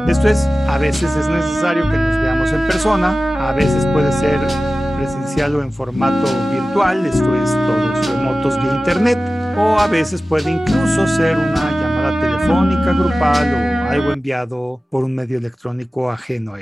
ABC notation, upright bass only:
X:1
M:4/4
L:1/8
Q:"Swing" 1/4=68
K:C#dor
V:1 name="Upright bass" clef=bass
C,,3 z G,,,4 | E,,,3 z =A,,,3 z | B,,,4 F,,2 ^E,,2 | A,,,2 E,,2 D,,4 |]